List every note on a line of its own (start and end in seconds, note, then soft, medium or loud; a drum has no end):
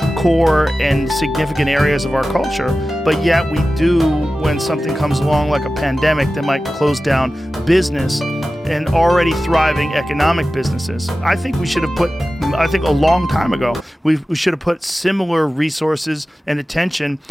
0.00 0.81 C2 medium
0.00 0.24 C3 medium
0.00 0.24 E3 medium
0.00 0.24 G3 medium
0.00 0.24 C4 medium
0.00 0.24 E4 medium
0.00 0.23 C5 medium
0.00 0.69 E5 loud
0.00 cajon bass loud
0.24 0.45 G3 soft
0.24 0.46 C4 medium
0.24 0.47 E4 medium
0.24 0.46 C5 medium
0.24 cajon slap soft
0.46 0.91 G3 medium
0.46 0.90 C4 medium
0.46 0.90 E4 medium
0.46 0.74 G4 medium
0.46 0.74 C5 medium
0.46 0.91 C5 medium
0.46 0.75 E5 medium
0.46 cajon slap loud
0.67 1.09 B5 loud
0.67 cajon slap soft
0.89 1.69 G1 medium
0.89 1.35 C3 medium
0.89 1.35 E3 medium
0.89 1.35 G3 medium
0.89 1.35 C4 medium
0.89 1.35 E4 medium
0.89 1.18 G4 medium
0.89 1.18 C5 medium
0.89 1.36 C5 medium
0.89 1.19 E5 medium
0.89 cajon bass loud
1.10 1.55 A5 loud
1.10 cajon slap soft
1.34 1.79 G3 medium
1.34 1.80 C4 medium
1.34 1.80 E4 medium
1.34 1.62 G4 medium
1.34 1.63 C5 medium
1.34 1.80 C5 medium
1.34 1.63 E5 medium
1.34 cajon slap loud
1.55 1.79 G5 loud
1.55 cajon bass medium
1.76 2.57 G1 medium
1.76 2.01 G3 medium
1.76 2.02 D4 medium
1.76 2.46 D5 medium
1.76 cajon bass loud
1.81 2.01 G4 medium
1.81 2.00 B4 medium
2.01 2.23 D4 soft
2.01 2.24 G4 soft
2.01 2.24 B4 medium
2.01 cajon slap soft
2.23 2.67 G3 medium
2.23 2.67 D4 medium
2.23 2.51 G4 medium
2.23 2.68 G4 medium
2.23 2.52 B4 medium
2.23 2.68 B4 medium
2.23 2.44 C5 medium
2.23 2.52 D5 medium
2.23 2.50 E5 medium
2.23 3.56 G5 medium
2.23 cajon slap loud
2.44 3.55 B4 medium
2.44 2.90 G5 loud
2.44 cajon slap soft
2.50 3.56 D5 medium
2.67 3.46 D2 medium
2.67 3.12 G3 medium
2.67 3.12 D4 medium
2.67 2.95 G4 medium
2.67 3.13 G4 medium
2.67 2.96 B4 medium
2.67 3.13 B4 medium
2.67 2.96 D5 medium
2.67 cajon bass loud
2.89 3.31 F5 medium
3.12 3.56 G3 medium
3.12 3.56 D4 medium
3.12 3.40 G4 medium
3.12 3.56 G4 medium
3.12 3.40 B4 medium
3.12 3.57 B4 medium
3.12 3.40 D5 medium
3.12 cajon slap loud
3.34 4.85 E5 medium
3.34 cajon bass medium
3.56 4.34 C2 medium
3.56 3.78 C3 medium
3.56 3.78 E3 medium
3.56 3.78 G3 medium
3.56 3.78 C4 medium
3.56 3.77 E4 medium
3.56 3.77 B4 medium
3.56 3.76 C5 medium
3.56 5.33 E5 medium
3.56 5.33 G5 medium
3.56 cajon bass loud
3.77 3.98 G3 soft
3.77 3.99 C4 medium
3.77 3.99 E4 medium
3.77 5.32 C5 medium
3.77 4.00 C5 medium
3.77 cajon slap soft
3.99 4.22 G3 medium
3.99 4.21 C4 medium
3.99 4.21 E4 medium
3.99 4.28 G4 medium
3.99 4.28 C5 medium
3.99 4.20 C5 medium
3.99 4.13 D#5 loud
3.99 4.29 E5 medium
3.99 cajon slap loud
4.13 4.23 C5 medium
4.22 4.43 G3 medium
4.22 4.43 C4 medium
4.22 4.43 E4 medium
4.22 4.35 A#4 medium
4.22 4.43 C5 medium
4.22 cajon slap soft
4.35 4.46 G4 medium
4.43 5.23 G2 medium
4.43 4.88 C3 medium
4.43 4.89 E3 medium
4.43 4.85 G3 medium
4.43 4.86 C4 medium
4.43 4.87 E4 medium
4.43 4.72 G4 medium
4.43 4.56 A#4 medium
4.43 4.72 C5 medium
4.43 4.88 C5 medium
4.43 4.73 G5 loud
4.43 cajon bass loud
4.43 cajon slap medium
4.56 4.67 G4 medium
4.66 4.77 D#4 medium
4.66 cajon slap medium
4.78 4.89 C4 medium
4.86 5.10 G3 medium
4.86 5.10 C4 medium
4.86 5.09 E4 medium
4.86 5.16 G4 medium
4.86 5.16 C5 medium
4.86 5.08 C5 medium
4.86 5.16 E5 medium
4.86 cajon slap medium
4.91 5.11 D#4 medium
5.00 cajon bass medium
5.09 5.30 G3 soft
5.09 5.30 C4 soft
5.09 5.30 E4 medium
5.09 5.32 G4 medium
5.09 5.30 C5 medium
5.09 cajon bass loud
5.22 cajon bass medium
5.30 6.11 C2 medium
5.30 5.76 C3 medium
5.30 5.76 E3 medium
5.30 5.75 G3 medium
5.30 5.75 C4 medium
5.30 5.76 E4 medium
5.30 5.77 C5 medium
5.30 cajon bass loud
5.55 5.97 A5 medium
5.55 cajon slap soft
5.75 5.98 G3 medium
5.75 5.98 C4 medium
5.75 5.97 E4 medium
5.75 6.04 G4 medium
5.75 6.05 C5 medium
5.75 5.96 C5 medium
5.75 6.05 E5 medium
5.75 cajon slap loud
5.97 6.20 G3 soft
5.97 6.21 C4 soft
5.97 6.21 E4 soft
5.97 6.21 C5 medium
5.97 6.19 C6 medium
6.20 7.00 G2 medium
6.20 6.66 C3 medium
6.20 6.66 E3 medium
6.20 6.65 G3 medium
6.20 6.66 C4 medium
6.20 6.66 E4 medium
6.20 6.66 C5 medium
6.20 6.42 A5 medium
6.20 cajon bass loud
6.43 6.65 G5 medium
6.43 cajon slap soft
6.65 6.88 G3 medium
6.65 6.89 C4 medium
6.65 6.88 E4 medium
6.65 6.93 G4 medium
6.65 6.93 C5 medium
6.65 6.87 C5 medium
6.65 6.87 E5 medium
6.65 6.94 E5 medium
6.65 cajon slap loud
6.87 7.10 G3 soft
6.87 7.10 C4 soft
6.87 7.11 E4 soft
6.87 7.10 C5 soft
6.87 7.73 D5 medium
6.87 cajon bass medium
7.10 7.88 D2 medium
7.10 7.54 D3 medium
7.10 7.53 A3 medium
7.10 7.54 D4 medium
7.10 7.55 F4 medium
7.10 7.55 A4 medium
7.10 cajon bass loud
7.32 cajon slap soft
7.54 7.77 A3 medium
7.54 7.77 D4 medium
7.54 7.82 F4 medium
7.54 7.77 F4 medium
7.54 7.82 A4 medium
7.54 7.76 A4 medium
7.54 7.83 D5 medium
7.54 cajon slap loud
7.76 7.99 D4 soft
7.76 7.99 F4 medium
7.76 7.99 A4 medium
7.76 cajon slap soft
7.99 8.77 A1 medium
7.99 8.43 D3 medium
7.99 8.41 A3 medium
7.99 8.41 D4 medium
7.99 8.43 F4 medium
7.99 8.43 A4 medium
7.99 cajon bass loud
8.21 9.07 D5 loud
8.21 cajon slap soft
8.42 8.65 A3 medium
8.42 8.65 D4 medium
8.42 8.71 F4 medium
8.42 8.65 F4 medium
8.42 8.71 A4 medium
8.42 8.64 A4 medium
8.42 8.71 F5 medium
8.42 cajon slap loud
8.65 8.87 D4 soft
8.65 8.87 F4 soft
8.65 8.87 A4 medium
8.65 cajon bass medium
8.87 9.66 C2 medium
8.87 9.31 C3 medium
8.87 9.32 E3 medium
8.87 9.29 G3 medium
8.87 9.31 C4 medium
8.87 9.31 E4 loud
8.87 9.32 C5 medium
8.87 cajon bass loud
9.09 9.31 C5 medium
9.09 cajon slap soft
9.30 9.53 G3 medium
9.30 9.52 C4 medium
9.30 9.59 E4 medium
9.30 9.52 E4 medium
9.30 9.60 G4 medium
9.30 9.53 A4 medium
9.30 9.60 C5 medium
9.30 9.50 C5 medium
9.30 cajon slap loud
9.52 9.75 G3 soft
9.52 9.75 C4 soft
9.52 9.76 E4 soft
9.52 10.83 G4 medium
9.52 9.75 C5 medium
9.52 10.83 C5 loud
9.75 10.14 D2 medium
9.75 10.20 C3 medium
9.75 10.20 E3 medium
9.75 10.19 G3 medium
9.75 10.20 C4 medium
9.75 10.20 E4 medium
9.75 10.22 C5 medium
9.75 cajon bass loud
9.98 cajon slap soft
10.19 10.58 E2 medium
10.19 10.64 G3 medium
10.19 10.64 C4 medium
10.19 10.47 E4 medium
10.19 10.64 E4 medium
10.19 10.48 G4 medium
10.19 10.48 C5 medium
10.19 10.65 C5 medium
10.19 cajon slap loud
10.43 cajon bass medium
10.64 11.43 F2 medium
10.64 11.08 F3 medium
10.64 11.08 A3 medium
10.64 11.10 C4 medium
10.64 11.09 F4 medium
10.64 11.11 C5 medium
10.64 cajon bass loud
10.87 cajon slap soft
11.08 11.31 A3 medium
11.08 11.32 C4 medium
11.08 11.36 F4 medium
11.08 11.32 F4 medium
11.08 11.36 A4 medium
11.08 11.37 C5 medium
11.08 11.30 C5 medium
11.08 cajon slap loud
11.31 11.53 C4 soft
11.31 11.53 F4 medium
11.31 11.53 C5 medium
11.31 cajon slap soft
11.53 12.32 C2 medium
11.53 11.98 F3 medium
11.53 11.96 A3 medium
11.53 11.97 C4 medium
11.53 11.98 F4 medium
11.53 11.98 C5 medium
11.53 cajon bass loud
11.75 11.97 C5 medium
11.75 cajon slap soft
11.97 12.41 A3 medium
11.97 12.41 C4 medium
11.97 12.25 F4 medium
11.97 12.42 F4 medium
11.97 12.26 A4 medium
11.97 12.26 C5 medium
11.97 12.42 C5 medium
11.97 12.20 D5 medium
11.97 cajon slap loud
12.20 12.42 F5 medium
12.20 cajon bass medium
12.41 13.20 C2 medium
12.41 12.86 C3 medium
12.41 12.86 E3 medium
12.41 12.85 G3 medium
12.41 12.85 C4 medium
12.41 12.86 E4 medium
12.41 12.87 C5 medium
12.41 13.82 C5 medium
12.41 13.82 E5 medium
12.41 13.82 G5 medium
12.41 12.64 A5 medium
12.41 cajon bass loud
12.64 13.07 D6 medium
12.64 cajon slap soft
12.85 13.08 G3 medium
12.85 13.08 C4 medium
12.85 13.14 E4 medium
12.85 13.08 E4 medium
12.85 13.14 G4 medium
12.85 13.15 C5 medium
12.85 13.07 C5 medium
12.85 cajon slap loud
13.07 13.31 G3 soft
13.07 13.30 C4 medium
13.07 13.31 E4 medium
13.07 13.30 C5 medium
13.07 13.82 C6 medium
13.31 13.82 G1 medium
13.31 13.75 C3 medium
13.31 13.75 E3 medium
13.31 13.72 G3 medium
13.31 13.74 C4 medium
13.31 13.74 E4 medium
13.31 13.74 C5 medium
13.31 cajon bass loud
13.53 cajon slap soft
13.73 13.82 G3 medium
13.73 13.82 C4 medium
13.73 13.82 E4 medium
13.73 13.82 G4 medium
13.73 13.82 C5 medium
13.73 13.82 C5 loud
13.73 cajon slap loud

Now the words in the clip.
core and significant areas of our culture, but yet we do when something comes along like a pandemic that might close down business and already thriving economic businesses. I think we should have put I think a long time ago, we, we should have put similar resources and attention